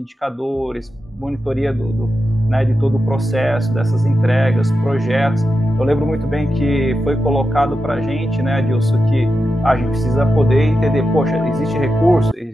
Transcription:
0.54 synth drone A1 A2 D4, analog synth pad A2, impact
1.25 analog synth pad E3
2.81 analog synth pad E4
2.96 analog synth pad A4

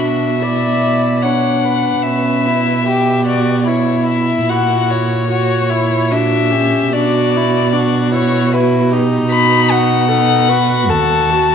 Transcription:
Already playing: cello B2, violin D4, viola F#4
0.00 violin E5
0.42 violin E4, viola D5
1.22 violin D4 F#5, viola C#5
1.64 viola B4
2.03 cello B2, violin C#4 E5
2.47 violin E4
2.87 viola G4, violin G4
3.26 violin F#4 D5
3.61 violin D5
3.67 viola E4, violin E4 C#5
4.07 violin E5
4.48 cello A#2, violin F#4 F#5
4.91 violin C#5
5.29 viola F#4, violin F#4
5.69 viola E4, violin E4
6.11 violin D4 E5, viola F#4
6.50 violin C#4, viola G4
6.92 cello B2, violin D4 D5, viola F#4
7.36 violin E4
7.73 viola D4, violin F#4
8.12 viola E4, violin C#5
8.51 violin E4 B4, viola F#4
8.91 violin D#4, viola G4
9.30 cello B2, viola F#4, violin B5
9.71 violin F#5
10.08 violin D#4, viola A4
10.48 violin F#4, viola B4
10.89 cello D#2, viola A4, violin A5
11.30 viola F#4

